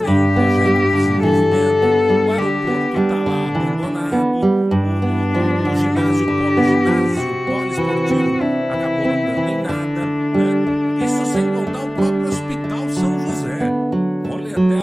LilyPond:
<<
  \new Staff \with { instrumentName = "Cello" } { \time 4/4 \key g \major \tempo 4 = 49 g'4 a'4 g'8 d'4 r8 | d'4 g'4 fis'4 e'4 | d'2. r4 | }
  \new Staff \with { instrumentName = "Nylon-string guitar" } { \clef bass \time 4/4 \key g \major g,16 b16 g16 d16 e16 d16 b16 g16 d16 b16 g16 d16 e16 d16 b16 g16 | g,16 b16 f16 d16 e16 d16 b16 f16 c16 c'16 e16 c'16 d'16 e16 c'16 e16 | d16 a16 g16 a16 b16 g16 a16 g16 d16 a16 fis16 a16 b16 fis16 a16 fis16 | }
>>